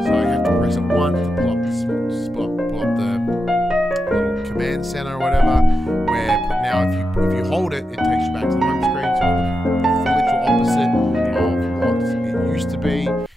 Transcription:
<<
  \new Staff \with { instrumentName = "Grand piano" } { \time 3/4 \key bes \major \tempo 4 = 137 ees''8 f''16 ees''16 d''4 d''8 c''8 | c''4 bes'4. c''8 | \key bes \minor des''4. f''8 \tuplet 3/2 { ees''8. des''8 c''16 } | bes'2 r8 f''8 |
ges''4. bes''8 aes''8 ges''8 | ees''2 r4 | ges''4. bes''8 aes''8 ges''8 | f''4. a''8 ges''8 f''8 |
aes''8 ges''4 ees''8 c''4 | c''4 bes'4. <aes' c''>8 | }
  \new Staff \with { instrumentName = "Grand piano" } { \time 3/4 \key bes \major <ees, g c' g'>4 <f, f bes bes'>4 <f, f c' a'>4 | bes,4 d'4 <f d' bes'>4 | \key bes \minor bes,4 <f f' bes'>2 | des,4 <f f' bes'>2 |
ees,4 <ges ees' bes'>2 | ges,4 <ges ees' bes'>2 | ees,4 <ges c' c''>2 | f,4 <a c' c''>2 |
<bes, f des' bes'>4 <ees, ges c' c''>4 <f, f c' a'>4 | <bes, des' bes'>4 f,4 bes,,4 | }
>>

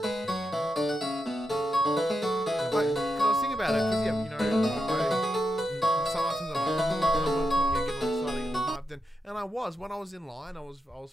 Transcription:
<<
  \new Staff \with { instrumentName = "Harpsichord" } { \time 6/8 \key a \major \tempo 4. = 83 b'8 cis''4 d''16 fis''16 e''4 | a'8 cis''8 b'8 a'8 gis'16 b'16 a'8 | b'8 cis''4 d''16 fis''16 e''4 | \key cis \minor b'8 dis''8 cis''8 b'16 gis'16 a'8 b'8 |
cis''8 e''16 cis''16 dis''8 cis''8 b'8 cis''8 | a'8 cis''8 b'16 gis'16 a'8 gis'8 fis'16 dis'16 | }
  \new Staff \with { instrumentName = "Harpsichord" } { \clef bass \time 6/8 \key a \major gis8 fis8 e8 d8 cis8 b,8 | cis8. d16 e16 gis16 fis8 e8 d8 | cis4. a,4. | \key cis \minor gis,16 a,16 b,16 cis16 dis16 e16 fis4. |
e4. cis16 dis16 e16 fis16 e16 dis16 | cis4. b,4. | }
>>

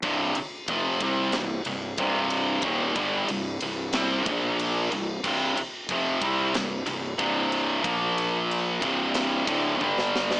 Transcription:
<<
  \new Staff \with { instrumentName = "Distorted electric guitar" } { \clef bass \time 4/4 \key c \minor \tempo 4 = 92 <c, g, c>8 r8 <f, c f>8 <c g c'>8 <c, g,>8 <c, g,>8 <c, g, c>4 | <ees, bes, ees>8 <g, d g>8 <c, g,>8 <c, g,>8 <c g c'>8 <bes, f bes>4 <c, g,>8 | <c, g, c>8 r8 <f, c f>8 <c g c'>8 <c, g,>8 <c, g,>8 <c, g, c>4 | <bes, f bes>4. <c, g, c>4 <d, a, d>8 <g, d g>4 | }
  \new Staff \with { instrumentName = "Fingered electric bass" } { \clef bass \time 4/4 \key c \minor c,,8 r8 f,,8 c,8 c,,8 c,,8 c,,4 | ees,,8 g,,8 c,,8 c,,8 c,8 bes,,4 c,,8 | c,,8 r8 f,,8 c,8 c,,8 c,,8 c,,4 | bes,,4. c,,4 d,,8 g,,4 | }
  \new DrumStaff \with { instrumentName = "Drums" } \drummode { \time 4/4 <bd cymr>8 cymr8 <bd cymr>8 <bd cymr>8 <cymr sn>8 cymr8 <bd cymr>8 cymr8 | <bd cymr>8 <bd cymr>8 cymr8 cymr8 <cymr sn>8 <bd cymr>8 cymr8 cymr8 | <cymc bd>8 cymr8 <bd cymr>8 <bd cymr>8 <cymr sn>8 cymr8 <bd cymr>8 cymr8 | <bd cymr>8 cymr8 cymr8 <bd cymr>8 <cymr sn>8 <bd cymr>8 tommh16 sn16 sn16 sn16 | }
>>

